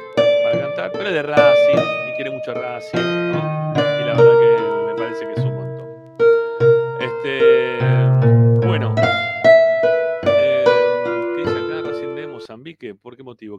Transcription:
Already playing: A4 C5
0.17 D5
0.53 F3
0.94 A4
1.37 D5
1.73 F3 D#5
2.55 A4
2.93 F3 D#5
3.33 D#3
3.75 D3 D5
4.15 C3 A#4
4.58 E4
4.97 E4
5.37 C3
6.19 A#4
6.60 C3 A#4
7.00 C5
7.40 A#4
7.80 C3
8.22 A#2
8.62 A2
8.97 E5
9.02 G2 F5
9.44 E5
9.83 B4
10.23 G2 D5
10.66 B4
11.05 F4
11.44 G2 A4
11.85 D5

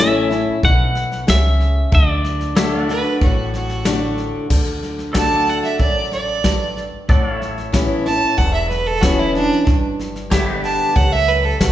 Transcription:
Already playing: A1 A2 E3 A4 C#5 E5
0.00 A3 C#4 E4 E5
0.30 C#4 E4, snare
0.63 B1 B2 F#5, kick, snare
0.95 snare
1.12 snare
1.27 C#2 C#3 E5, snare, hi-hat pedal
1.60 snare
1.92 D2 D3 D5, kick, snare
2.24 snare
2.41 snare
2.55 D3 A3 D4 F#4 A4 C#5 E5, snare, hi-hat pedal
2.77 D5
2.84 F#5
2.88 D4 F#4 B4, snare
3.21 A1 A2 F#4, kick, snare
3.54 F#4, snare
3.69 snare
3.85 D3 A3 D4 F#4, snare, hi-hat pedal
4.18 snare
4.50 D2 D3, kick, snare, crash
4.83 snare
4.98 snare
5.13 D3 A3 D4 A4 D5 F#5 A5, kick, snare, hi-hat pedal
5.17 F#4
5.47 F#5, snare
5.63 E5, snare
5.79 A1 F#2 D5, kick, snare
6.12 D5, snare
6.44 G2, kick, snare, hi-hat pedal
6.77 snare
7.09 A1 A2 A4 D5 F#5, kick, snare
7.30 C#5
7.36 E5
7.42 snare
7.58 snare
7.72 E3 B3 C#4 E4, kick, snare, hi-hat pedal
8.05 C#4 E4 A5, snare
8.38 E1 E2 F#5, kick, snare
8.54 E5
8.69 B4, snare
8.87 A4
9.01 E3 B3 C#4 E4 F#4, kick, snare, hi-hat pedal
9.19 E4
9.34 D4, snare
9.51 snare
9.67 G1 G2, kick, snare
9.99 snare
10.16 snare
10.30 D3 G3 B3 G4 C#5 E5, kick, snare, hi-hat pedal
10.58 B4 D5
10.64 A5, snare
10.96 C#2 F#2 F#5, kick, snare
11.13 E5
11.28 B4, snare
11.45 A4
11.60 B1 G2 F#4, kick, snare, hi-hat pedal

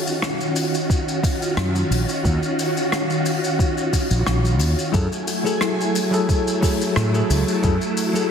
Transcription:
Already playing: D#3 C#4 F4 F#4
0.07 shaker
0.22 cross-stick, shaker
0.41 shaker
0.56 open hi-hat, shaker
0.74 shaker
0.90 kick, shaker
1.08 shaker
1.23 kick, open hi-hat, shaker
1.42 shaker
1.57 F#2, cross-stick, shaker
1.75 shaker
1.90 A#1, open hi-hat, shaker
2.09 shaker
2.24 D#2, kick, shaker
2.43 shaker
2.59 open hi-hat, shaker
2.77 shaker
2.92 cross-stick, shaker
3.10 shaker
3.26 open hi-hat, shaker
3.44 shaker
3.59 kick, shaker
3.77 shaker
3.93 kick, open hi-hat, shaker
4.11 A#1, shaker
4.27 A#1, cross-stick, shaker
4.45 shaker
4.59 D#2, open hi-hat, shaker
4.79 shaker
4.92 F#2 F#3 A3 E4 G#4 A4 G#5, kick, shaker
5.12 shaker
5.27 open hi-hat, shaker
5.44 F#3 E4 G#4 A4, shaker
5.61 cross-stick, shaker
5.81 shaker
5.95 open hi-hat, shaker
6.11 F#3 E4 G#4 A4, shaker
6.29 kick, shaker
6.47 shaker
6.60 F#3 E4 G#4 A4, kick, open hi-hat, shaker
6.81 shaker
6.96 A2, cross-stick, shaker
7.12 F#3 E4 G#4 A4, shaker
7.30 C#2, open hi-hat, shaker
7.48 shaker
7.62 F#2 F#3 E4 G#4 A4, kick, shaker
7.81 shaker
7.97 open hi-hat, shaker
8.13 F#3 E4 G#4 A4, shaker

